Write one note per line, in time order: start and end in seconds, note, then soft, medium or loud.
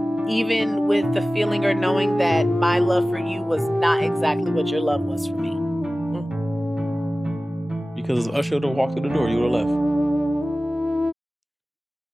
0.00 1.06 A#2 soft
0.00 0.16 G3 soft
0.00 1.06 A#3 soft
0.00 0.17 D4 soft
0.00 0.59 E4 medium
0.17 0.59 G3 soft
0.17 0.60 D4 soft
0.59 1.06 G3 soft
0.59 1.03 D4 medium
0.59 1.46 D4 soft
1.02 2.32 B2 soft
1.02 1.89 E4 medium
1.46 1.86 G#3 soft
1.46 1.86 B3 soft
1.46 1.87 D4 soft
1.87 2.32 G#3 soft
1.87 2.33 B3 soft
1.87 2.33 D4 soft
1.87 2.32 G#4 medium
2.30 3.60 A2 soft
2.30 3.16 F4 medium
2.70 3.12 G3 soft
2.70 3.13 A#3 soft
2.70 3.13 C#4 soft
3.13 3.60 G3 soft
3.13 4.00 A#3 soft
3.13 3.60 C#4 soft
3.13 3.57 E4 medium
3.57 4.94 A#2 soft
3.57 4.46 G4 medium
4.00 4.44 F3 soft
4.00 4.45 A#3 soft
4.00 4.45 D4 soft
4.45 4.94 F3 soft
4.45 5.37 A#3 soft
4.45 4.95 D4 soft
4.45 4.91 F4 medium
4.90 6.34 G2 soft
4.90 5.83 E4 medium
5.37 5.82 E3 soft
5.37 5.83 A#3 soft
5.37 5.83 E4 soft
5.82 6.34 E3 soft
5.82 6.34 A#3 soft
5.82 6.15 D4 soft
5.82 6.76 E4 soft
6.30 9.14 A2 soft
6.30 7.67 C#4 medium
6.77 7.23 E3 soft
6.77 7.24 A3 soft
6.77 7.24 E4 soft
7.24 7.68 E3 soft
7.24 7.69 A3 soft
7.24 7.70 E4 soft
7.70 8.15 E3 soft
7.70 8.15 A3 soft
7.70 8.16 E4 soft
8.16 8.63 E3 soft
8.16 8.64 A3 soft
8.16 8.64 E4 soft
8.63 9.14 E3 soft
8.63 9.08 A3 soft
8.63 9.12 C4 medium
8.63 9.14 E4 soft
9.08 11.13 D2 soft
9.08 11.13 F3 soft
9.08 11.13 A3 soft
9.08 10.43 D4 medium
9.08 11.13 D4 soft
10.42 11.13 E4 medium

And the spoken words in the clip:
even with the feeling or knowing that my love for you was not exactly what your love was for me. Hmm. Because Usher would have walked through the door, you would have left.